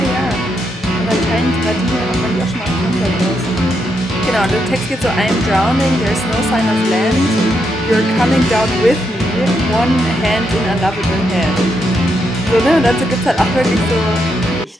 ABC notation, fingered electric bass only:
X:1
M:4/4
L:1/16
Q:1/4=115
K:E
V:1 name="Fingered electric bass" clef=bass
B,,, B,,, B,, B,,,2 z B,,, B,,, B,,, E,,4 B,,, B,,,2- | B,,, B,,,2 z E,, B,,, B,,, B,,, B,,,2 B,,, ^E,, B,,, B,,,2 B,,, | B,,, B,,, B,, B,,,2 z B,,, B,,, B,,, E,,4 B,,, B,,,2 | =D,,2 A,,4 F,, A,,2 E,, D,,2 A,,2 E,,2 |
B,,, B,,, B,, B,,,2 z B,,, B,,, B,,, E,,4 B,,, B,,,2- | B,,, B,,,2 z E,, B,,, B,,, B,,, B,,,2 B,,, ^E,, B,,, B,,,2 B,,, | B,,, B,,, B,, B,,,2 z B,,, B,,, B,,, E,,4 B,,, B,,,2 |]